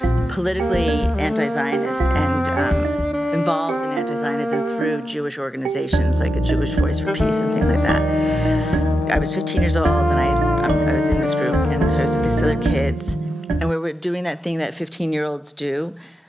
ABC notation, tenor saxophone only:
X:1
M:7/8
L:1/16
Q:1/4=107
K:Eblyd
V:1 name="Tenor saxophone"
C2 z2 B,4 G, A, B,2 B, C- | C4 D4 D4 C2 | B,8- B,2 z4 | z8 G, A,3 B, D |
E8 z6 | F6 E4 D2 C B, | B,8 z6 |]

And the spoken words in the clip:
politically anti Zionist and um, involved in anti Zionism through Jewish organizations like a Jewish Voice for Peace and things like that. I was 15 years old, and I, I was in this group, and so I was with these other kids, and we were doing that thing that 15 year olds do,